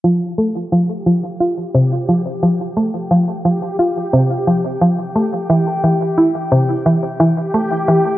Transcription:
<<
  \new Staff \with { instrumentName = "Synth texture" } { \time 4/4 \key f \major \tempo 4 = 88 <g' g''>1~ | <g' g''>1~ | <g' g''>1 | }
  \new Staff \with { instrumentName = "Synth arpeggio sound" } { \clef bass \time 4/4 \key f \major f8 a8 f8 f16 r16 f'16 r16 c8 f16 r16 f8 | a8 f8 f16 r16 f'16 r16 c8 f16 r16 f8 a8 | e8 e16 r16 e'16 r16 c8 e16 r16 e8 a8 e8 | }
>>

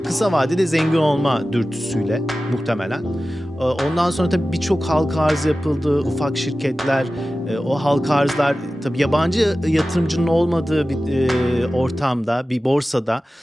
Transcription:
<<
  \new Staff \with { instrumentName = "FM electric piano" } { \time 4/4 \key bes \lydian \tempo 4 = 80 <bes, c' d' f' g'>4. <bes, c' d' f' g'>4 <bes, c' d' f' g'>4. | <f, a c' e' g'>4. <f, a c' e' g'>4 <f, a c' e' g'>4. | <bes, c' d' f' g'>4. <bes, c' d' f' g'>4 <bes, c' d' f' g'>4. | <f, a c' e' g'>4. <f, a c' e' g'>4 <f, a c' e' g'>4. | }
  \new Staff \with { instrumentName = "String machine" } { \time 4/4 \key bes \lydian << { <bes d' f' bes'>1 | <a c' e' g'>1 | <g bes d' g'>1 | <a c' e' g'>1 | } \\ { g1 | f1~ | f1~ | f1 | } >> }
  \new DrumStaff \with { instrumentName = "Drums" } \drummode { \time 4/4 cymc4 hc4 r4 hc4 | r4 hc4 r4 hc4 | r4 hc4 r4 hc4 | r4 hc4 r4 hc4 | }
>>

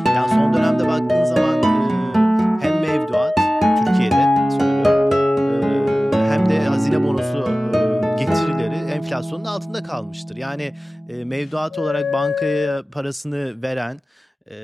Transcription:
<<
  \new Staff \with { instrumentName = "Flute" } { \time 4/4 \key e \major \tempo 4 = 56 r1 | r1 | r2. cis''4 | }
  \new Staff \with { instrumentName = "Nylon-string guitar" } { \time 4/4 \key e \major << { a''4~ a''16 cis''16 b''4.~ b''16 a''16 gis''16 fis''16 | gis''8 fis''16 dis''16 e''4 cis''4. dis''8 | e''2. r4 | } \\ { b,16 a16 dis'16 a'16 dis''16 dis'16 a16 fis16 a16 fis16 dis'16 a'16 dis''16 dis'16 a16 fis16 | cis16 gis16 cis'16 gis'16 cis''16 cis'16 gis16 cis'16 a,16 fis16 cis'16 fis'16 b,16 a16 dis'16 a'16 | <e gis e'>1 | } >> }
>>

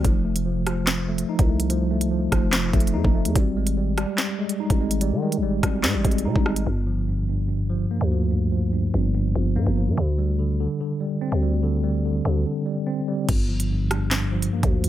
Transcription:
<<
  \new Staff \with { instrumentName = "Tine electric piano" } { \clef bass \time 4/4 \key g \minor \tempo 4 = 145 f8 a8 f8 f8 f8 a8 ees'8 a8 | f8 a8 f8 f8 f8 a8 ees'8 a8 | g8 aes8 g8 g8 g8 aes8 ees'8 aes8 | g8 aes8 g8 g8 g8 aes8 ees'8 aes8 |
g,8 f8 g,8 g,8 g,8 f8 bes8 f8 | g,8 f8 g,8 g,8 g,8 f8 bes8 f8 | d8 g8 d8 d8 d8 g8 c'8 g8 | d8 g8 d8 d8 d8 g8 c'8 g8 |
g,8 f8 g,8 g,8 g,8 f8 bes8 f8 | }
  \new Staff \with { instrumentName = "808-style bass" } { \clef bass \time 4/4 \key g \minor f,,2. r16 c,8.~ | c,4. f,,4 f,,8 f,16 f,,8 f,16 | aes,,4.~ aes,,16 r4. aes,,8.~ | aes,,16 ees8~ ees32 aes,,8~ aes,,32 aes,,8 aes,16 aes,,16 aes,,8 c16 aes,,8. |
g,,2. r16 d,8.~ | d,4. g,,4 g,,8 g,16 g,,8 g,16 | d,4.~ d,16 r4. d,8.~ | d,4. d,8 r2 |
g,,2. r16 d,8. | }
  \new DrumStaff \with { instrumentName = "Drums" } \drummode { \time 4/4 <hh bd>8. hh16 r8 <hh ss>8 <hc hh sn>8. hh16 r16 <hh bd>8 hh16 | hh8. hh16 r8 <hh bd ss>8 \tuplet 3/2 { <hc hh sn>16 r16 r16 <hh bd>16 hh16 hh16 } r16 bd8 hh16 | <hh bd>8. hh16 r8 <hh ss>8 <hc hh sn>8. hh16 r16 <hh bd>8 hh16 | hh8. hh16 r8 <hh bd ss>8 \tuplet 3/2 { <hc hh sn>16 r16 r16 <hh bd>16 hh16 hh16 } r16 bd16 ss16 hh16 |
r4 r4 r4 r4 | r4 r4 r4 r4 | r4 r4 r4 r4 | r4 r4 r4 r4 |
<cymc hh bd>8. hh16 r8 <hh ss>8 <hc hh sn>8. hh16 r16 <hh bd>8 hh16 | }
>>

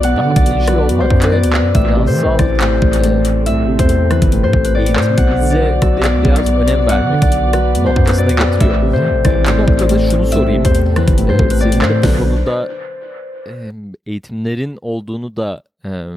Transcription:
<<
  \new Staff \with { instrumentName = "Harp" } { \time 4/4 \key b \phrygian \tempo 4 = 140 fis''8. d''16 r8 b'8. c''8 b'16 d''8 b'8 | e''8. c''16 r8 d''8 c''2 | e''8. c''16 r8 b'8. c''8 b'16 d''8 c''8 | fis''8. d''16 r8 e''8 d''2 |
fis''8. d''16 r8 b'8. c''8 b'16 d''8 b'8 | e''8. c''16 r8 d''8 c''2 | e''8. c''16 r8 b'8. c''8 b'16 d''8 c''8 | b'8 r2. r8 | }
  \new Staff \with { instrumentName = "String section" } { \time 4/4 \key b \phrygian <b fis' d''>1 | <c' a'>1~ | <c' a'>1 | <b fis' d''>1~ |
<b fis' d''>1 | <c' a'>1~ | <c' a'>1 | <b, fis d'>8 r2. r8 | }
  \new Staff \with { instrumentName = "Felt piano" } { \clef bass \time 4/4 \key b \phrygian <b, b>8 d4 fis8 b,8 b8 b,4 | a,8 c4 e8 a,8 a8 a,4 | a,8 c4 e8 a,8 a8 a,4 | b,8 d4 fis8 b,8 b8 b,4 |
b,8 d4 fis8 b,8 b8 b,4 | a,8 c4 e8 a,8 a8 a,4 | a,8 c4 e8 a,8 a8 a,4 | <d fis b d'>8 r2. r8 | }
  \new Staff \with { instrumentName = "808-style bass" } { \clef bass \time 4/4 \key b \phrygian b,,16 d8 b,,4~ b,,16 fis,16 b,,16 fis,8. d,16. fis,16. | a,,8. e16. a,,16. a,,4 a,,4. | b,,16. a,,16. e,4 g,,8 a,16 a,,4 a,8 | b,,4. b,,8. d,16 b,,4.~ |
b,,16 d8 b,,4~ b,,16 fis,16 b,,16 fis,8. d,16. fis,16. | a,,8. e16. a,,16. a,,4 a,,4. | b,,16. a,,16. e,4 g,,8 a,16 a,,4 a,8 | b,,4 r2. | }
  \new DrumStaff \with { instrumentName = "Drums" } \drummode { \time 4/4 hh8. <hh bd>16 hh8 <hh ss>8 hh8 bd16 <hc hh>16 r16 hh16 hc8 | <hh bd>4 r8 <hh bd ss>8 <hc hh>8 bd16 hh16 hh8 hh8 | hh8. <hh bd>16 hh8 <hh ss>16 <hh bd>16 hh8 bd16 hh16 r16 hh16 <hc ss>8 | <hh bd>4 r8 <hh bd ss>8 <hc hh>8 bd16 hh16 hh8 hh8 |
hh8. <hh bd>16 hh8 <hh ss>8 hh8 bd16 <hc hh>16 r16 hh16 hc8 | <hh bd>4 r8 <hh bd ss>8 <hc hh>8 bd16 hh16 hh8 hh8 | hh8. <hh bd>16 hh8 <hh ss>16 <hh bd>16 hh8 bd16 hh16 r16 hh16 <hc ss>8 | <hho bd sn>4 r4 r4 r4 | }
>>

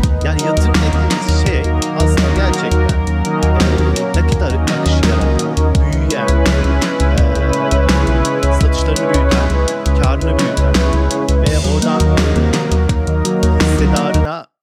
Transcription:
<<
  \new Staff \with { instrumentName = "Analog polysynth" } { \time 4/4 \key ees \phrygian \tempo 4 = 84 r8 <ees ees' ges' bes' ees''>8. <ees ees' ges' bes' ees''>16 r8. <ees ees' ges' bes' ees''>8. <ees ees' ges' bes' ees''>8. <ees ees' ges' bes' ees''>16 | r8 <ees ees' ges' bes' ees''>8. <ees ees' ges' bes' ees''>16 r8. <ees ees' ges' bes' ees''>8. <ees ees' ges' bes' ees''>8. <ees' ges' bes' ees''>16 | r8 <des fes' aes' ces'' des''>8. <des fes' aes' ces'' des''>16 r8. <des fes' aes' ces'' des''>8. <des fes' aes' ces'' des''>8. <des fes' aes' ces'' des''>16 | r8 <des fes' aes' ces'' des''>8. <des fes' aes' ces'' des''>16 r8. <des fes' aes' ces'' des''>8. <des fes' aes' ces'' des''>8. <fes' aes' ces'' des''>16 |
r8 <ees ees' ges' bes' ees''>8. <ees ees' ges' bes' ees''>16 r8. <ees ees' ges' bes' ees''>8. <ees ees' ges' bes' ees''>8. <ees ees' ges' bes' ees''>16 | }
  \new Staff \with { instrumentName = "Analog synth pad" } { \time 4/4 \key ees \phrygian << { <ges bes'>1~ | <ges bes'>1 | <aes fes' ces''>1~ | <aes fes' ces''>1 |
<ges ees' bes'>1 | } \\ { <bes ees'>1 | des'1~ | des'1~ | des'1 |
bes1 | } >> }
  \new Staff \with { instrumentName = "Synth arpeggio sound" } { \clef bass \time 4/4 \key ees \phrygian r1 | r1 | r1 | r1 |
ees16 ges16 bes16 ees16 ges16 bes16 ees16 ges16 bes16 ees16 ges16 bes16 ees16 ges16 bes16 ees16 | }
  \new Staff \with { instrumentName = "Analog synth bass" } { \clef bass \time 4/4 \key ees \phrygian ees,16 ees,16 r16 ees,16 ees,16 ees,16 r16 ees,16 ees,16 ees,16 r16 ees,16 ees,16 des,16 r16 ees,16 | ees,16 ees,16 r16 ees,16 ees,16 ees,16 r16 ees,16 ees,16 ees,16 r16 ees,16 ees,16 des,16 r16 ees,16 | des,16 des,16 r16 des,16 des,16 des,16 r16 des,16 des,16 des,16 r16 des,16 des,16 ces,16 r16 des,16 | des,16 des,16 r16 des,16 des,16 des,16 r16 des,16 des,16 des,16 r16 des,16 des,16 des,16 r16 des,16 |
ees,16 ees,16 r16 ees,16 ees,16 ees,16 r16 ees,16 ees,16 ees,16 r16 ees,16 ees,16 des,16 r16 ees,16 | }
  \new DrumStaff \with { instrumentName = "Drums" } \drummode { \time 4/4 <hh bd>16 hh16 hh16 hh16 <hh sn>16 hh16 <hh sn>16 hh16 <hh bd>16 hh16 hh16 hh16 <hh sn>16 hh16 hh16 hh16 | <hh bd>16 hh16 hh16 hh16 <hh sn>16 hh16 hh16 hh16 <hh bd>16 hh16 <hh sn>16 hh16 <hh sn>16 hh16 hh16 hh16 | <hh bd>16 hh16 hh16 hh16 <hh sn>16 hh16 <hh sn>16 hh16 <hh bd>16 hh16 hh16 hh16 <hh sn>16 hh16 hh16 hh16 | <hh bd>16 hh16 hh16 hh16 <hh sn>16 hh16 hh16 hh16 <hh bd>16 hh16 <hh sn>16 hh16 <hh sn>16 hh16 hh16 hh16 |
<cymc hh bd>16 hh16 hh16 hh16 <hh sn>16 hh16 <hh sn>16 hh16 <hh bd>16 hh16 hh16 hh16 <hh sn>16 hh16 hh16 hh16 | }
>>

